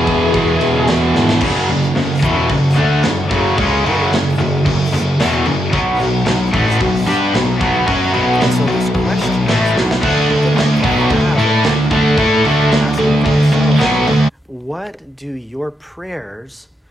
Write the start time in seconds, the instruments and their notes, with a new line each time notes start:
Already playing: distorted electric guitar E2 B2 E3, string section E3 B3 F#4 G#4, lead electric guitar G#4
0.07 picked electric bass E1, kick, ride
0.33 picked electric bass E1, distorted electric guitar E2 B2 E3, kick, ride
0.61 picked electric bass E1, ride
0.87 picked electric bass E1, snare, ride
1.15 picked electric bass G#1, snare
1.29 snare
1.41 picked electric bass F#1, distorted electric guitar F#2 C#3 F#3, string section C#4 F#4 A4 F#5, kick, crash
1.68 picked electric bass F#1, distorted electric guitar F#2 C#3, crash
1.95 picked electric bass F#1, distorted electric guitar F#2 C#3, snare, crash
2.22 picked electric bass E1, distorted electric guitar E2 B2 E3, kick, crash
2.50 picked electric bass F#1, distorted electric guitar F#2 C#3, kick, crash
2.76 picked electric bass D2, distorted electric guitar D3 A3 D4, crash
3.03 picked electric bass F#1, distorted electric guitar F#2 C#3, snare, crash
3.30 picked electric bass F#1, distorted electric guitar F#2 C#3 F#3, kick, crash
3.58 picked electric bass C#2, distorted electric guitar C#3 G#3 C#4, string section E5, kick, crash
3.84 picked electric bass F#1, distorted electric guitar F#2 C#3 F#3, crash
4.11 picked electric bass F#1, distorted electric guitar F#2 C#3, snare, crash
4.39 picked electric bass F#1, distorted electric guitar F#2 C#3, crash
4.66 picked electric bass F#1, distorted electric guitar F#2 C#3, kick, crash
4.93 picked electric bass F#1, distorted electric guitar F#2 C#3, crash
5.20 picked electric bass E1, distorted electric guitar E2 B2 E3, snare, crash
5.46 picked electric bass F#1, distorted electric guitar F#2 C#3, crash
5.72 picked electric bass B1, distorted electric guitar B2 F#3 B3, string section B3 F#5 B5, kick, crash
5.99 picked electric bass B1, distorted electric guitar B2 F#3, crash
6.26 picked electric bass B1, distorted electric guitar B2 F#3, snare, crash
6.53 picked electric bass A1, distorted electric guitar A2 E3 A3, kick, crash
6.80 picked electric bass B1, distorted electric guitar B2 F#3, kick, crash
7.06 picked electric bass G2, distorted electric guitar G3 D4 G4, crash
7.34 picked electric bass B1, distorted electric guitar B2 F#3, snare, crash
7.60 picked electric bass B1, distorted electric guitar B2 F#3 B3, kick, crash
7.88 picked electric bass F#2, distorted electric guitar F#3 C#4 F#4, string section E5, kick, crash
8.14 picked electric bass B1, distorted electric guitar B2 F#3 B3, crash
8.41 picked electric bass B1, distorted electric guitar B2 F#3, snare, crash
8.67 picked electric bass B1, distorted electric guitar B2 F#3, crash
8.94 picked electric bass B1, distorted electric guitar B2 F#3, kick, crash
9.22 picked electric bass B1, distorted electric guitar B2 F#3, crash
9.48 picked electric bass A1, distorted electric guitar A2 E3 A3, snare, crash
9.76 picked electric bass B1, distorted electric guitar B2 F#3, snare
9.91 snare
10.00 picked electric bass D2, distorted electric guitar D3 A3 D4, string section A3 A4 D5 D6, kick, crash
10.29 picked electric bass D2, distorted electric guitar D3 A3, crash
10.57 picked electric bass D2, distorted electric guitar D3 A3, snare, crash
10.83 picked electric bass B1, distorted electric guitar B2 F#3 B3, kick, crash
11.10 picked electric bass D2, distorted electric guitar D3 A3, kick, crash
11.37 picked electric bass A2, distorted electric guitar A3 E4 A4, crash
11.64 picked electric bass D2, distorted electric guitar D3 A3, snare, crash
11.91 picked electric bass D2, distorted electric guitar D3 A3 D4, kick, crash
12.17 picked electric bass A2, distorted electric guitar A3 E4 A4, kick, crash
12.44 picked electric bass D2, distorted electric guitar D3 A3 D4, crash
12.72 picked electric bass D2, distorted electric guitar D3 A3, snare, crash
12.98 picked electric bass D2, distorted electric guitar D3 A3, crash
13.25 picked electric bass D2, distorted electric guitar D3 A3, kick, crash
13.52 picked electric bass D2, distorted electric guitar D3 A3, crash
13.79 picked electric bass B1, distorted electric guitar B2 F#3 B3, snare, crash
14.06 picked electric bass D2, distorted electric guitar D3 A3, crash